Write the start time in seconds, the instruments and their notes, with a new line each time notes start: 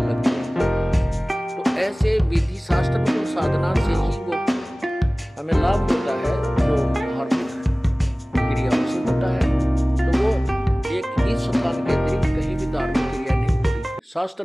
Already playing: upright bass A#1, upright piano C3 A#3 D4 D#4 F4
0.24 snare, clap, closed hi-hat, shaker
0.43 shaker
0.56 upright piano F3 D#4 G4
0.60 upright bass F1, upright piano A#4, shaker
0.93 kick, closed hi-hat, shaker
1.12 shaker
1.29 hollow-body jazz guitar G4, shaker
1.49 shaker
1.65 snare, clap, closed hi-hat, shaker
1.83 shaker
1.98 kick, shaker
2.20 kick
2.35 kick, closed hi-hat, shaker
2.55 shaker
2.69 upright bass F1, upright piano F3 D#4 G4, hollow-body jazz guitar F4, kick, shaker
2.73 upright piano A#4
3.06 hollow-body jazz guitar D#4, snare, clap, closed hi-hat, shaker
3.26 shaker
3.39 upright bass F#1, upright piano F3 D#4 G4, shaker
3.44 upright piano C5
3.74 upright bass G1, upright piano G3 F4 G4, hollow-body jazz guitar A#4, kick, closed hi-hat, shaker
3.78 upright piano A#4
3.94 shaker
4.12 shaker
4.32 hollow-body jazz guitar G4
4.47 snare, clap, closed hi-hat, shaker
4.65 shaker
4.80 shaker
4.84 hollow-body jazz guitar F4
5.02 kick
5.18 closed hi-hat, shaker
5.37 shaker
5.51 upright bass F1, upright piano G3 F4 A4 C5, kick, shaker
5.73 shaker
5.88 upright piano F4 A#4, snare, clap, closed hi-hat, shaker
6.08 upright piano G4 C5, shaker
6.23 upright bass B1, upright piano A4 D5, shaker
6.43 upright piano F4 A#4, shaker
6.56 upright bass C2, upright piano C3 A#3 D#4 F4, kick, closed hi-hat, shaker
6.61 upright piano D5
6.77 shaker
6.95 hollow-body jazz guitar A#4, shaker
7.31 snare, clap, closed hi-hat, shaker
7.48 shaker
7.63 kick, shaker
7.84 kick, shaker
8.00 kick, closed hi-hat, shaker
8.19 shaker
8.33 upright bass A#1, upright piano C3 A#3 D#4 F4, kick, shaker
8.37 hollow-body jazz guitar G4, upright piano A4
8.56 shaker
8.71 hollow-body jazz guitar D#4, snare, clap, closed hi-hat, shaker
8.90 shaker
9.04 upright bass B1, upright piano C3 A#3 D#4 F4 A#4, shaker
9.40 upright bass C2, upright piano C3 A#3 D#4 F4, kick, closed hi-hat, shaker
9.44 hollow-body jazz guitar D#4, upright piano D5
9.60 shaker
9.77 shaker
9.97 hollow-body jazz guitar F4, shaker
10.13 hollow-body jazz guitar G4, snare, clap, closed hi-hat, shaker
10.31 shaker
10.45 upright bass G1, hollow-body jazz guitar G4, shaker
10.67 kick
10.83 hollow-body jazz guitar A#4, closed hi-hat, shaker
11.02 hollow-body jazz guitar C5, shaker
11.16 upright bass A#1, upright piano C3 A#3 D#4 F4, hollow-body jazz guitar A#4, kick, shaker
11.20 upright piano D5
11.38 shaker
11.52 upright piano C3 A#3 D#4 F4, snare, closed hi-hat, shaker
11.56 upright piano D5, clap
11.72 shaker
11.86 upright bass F1, upright piano F3 D#4 G4 A#4, shaker
12.08 shaker
12.23 hollow-body jazz guitar D#4, kick, closed hi-hat, shaker
12.42 shaker
12.58 shaker
12.80 hollow-body jazz guitar F4
12.94 hollow-body jazz guitar G4, snare, clap, closed hi-hat, shaker
13.13 shaker
13.27 upright bass A#1, hollow-body jazz guitar G4, kick, shaker
13.48 kick, shaker
13.64 hollow-body jazz guitar A#4, kick, closed hi-hat, shaker
13.83 hollow-body jazz guitar C5, shaker